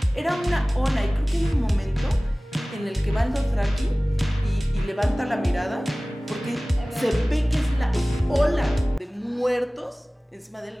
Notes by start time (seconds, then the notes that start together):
Already playing: A#4
0.02 kick, closed hi-hat
0.29 snare
0.44 G1, snare, closed hi-hat
0.69 closed hi-hat
0.86 snare, closed hi-hat
1.27 open hi-hat
1.52 F1, kick
1.69 kick, closed hi-hat
1.96 snare
2.11 D1, kick, closed hi-hat
2.53 snare, closed hi-hat
2.95 G1, closed hi-hat
3.19 kick
3.36 closed hi-hat
3.63 snare
3.78 G1, closed hi-hat
4.19 snare, closed hi-hat
4.61 D1, closed hi-hat
5.01 G#3 C4, kick, closed hi-hat
5.05 D4
5.45 kick, closed hi-hat
5.86 snare, closed hi-hat
6.28 snare, closed hi-hat
6.55 snare
6.70 kick, closed hi-hat
6.96 snare
7.11 A#1, snare, closed hi-hat
7.36 closed hi-hat
7.53 snare, closed hi-hat
7.94 G#3 C4 F4, open hi-hat
8.19 G#1, kick
8.34 G#3 C4 D4, kick, closed hi-hat
8.62 snare
8.77 F1, kick, closed hi-hat